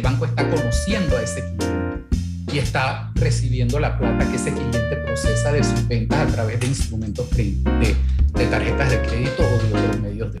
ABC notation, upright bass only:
X:1
M:4/4
L:1/8
Q:"Swing" 1/4=115
K:Bb
V:1 name="Upright bass" clef=bass
B,,,2- (3B,,, D,, F,, F,,3 z | F,,2 A,,,2 B,,,4 | E,,4 B,,,4 | _A,,,2 E,,2 C,,3 D,, |
_D,,3 z _A,,,4 |]